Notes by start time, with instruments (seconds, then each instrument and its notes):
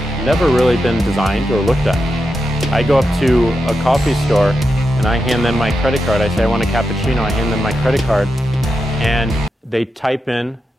Already playing: fingered electric bass D1, distorted electric guitar D2
0.32 fingered electric bass F1, distorted electric guitar F2, kick, ride
0.48 snare
0.59 ride
1.00 fingered electric bass G1, distorted electric guitar G2, kick, ride
1.26 kick, ride
1.67 fingered electric bass D1, distorted electric guitar D2, kick, ride
1.93 fingered electric bass E1, distorted electric guitar E2, kick, ride
2.34 fingered electric bass D1, distorted electric guitar D2, ride
2.61 snare, ride
3.02 fingered electric bass F1, distorted electric guitar F2, kick, ride
3.27 fingered electric bass E1, distorted electric guitar E2, kick, ride
3.69 ride
3.95 fingered electric bass D1, distorted electric guitar D2, kick, crash
4.36 ride
4.62 fingered electric bass C2, distorted electric guitar C3, kick, ride
5.03 fingered electric bass F1, distorted electric guitar F2, kick, ride
5.29 fingered electric bass D1, distorted electric guitar D2, snare, ride
5.70 fingered electric bass F1, distorted electric guitar F2, kick, ride
5.96 ride
6.37 fingered electric bass G1, distorted electric guitar G2, kick, ride
6.63 kick, ride
7.04 fingered electric bass D1, distorted electric guitar D2, kick, ride
7.29 fingered electric bass E1, distorted electric guitar E2, kick, ride
7.71 fingered electric bass D1, distorted electric guitar D2, ride
7.96 fingered electric bass C2, distorted electric guitar C3, kick, snare, ride
8.38 ride
8.54 snare
8.63 fingered electric bass D1, distorted electric guitar D2, kick, ride
9.04 fingered electric bass C2, distorted electric guitar C3, kick, ride
9.30 fingered electric bass D1, distorted electric guitar D2, kick, crash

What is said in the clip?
never really been designed or looked at. I go up to a coffee store and I hand them my credit card. I say, I want a cappuccino. I hand them my credit card, and they type in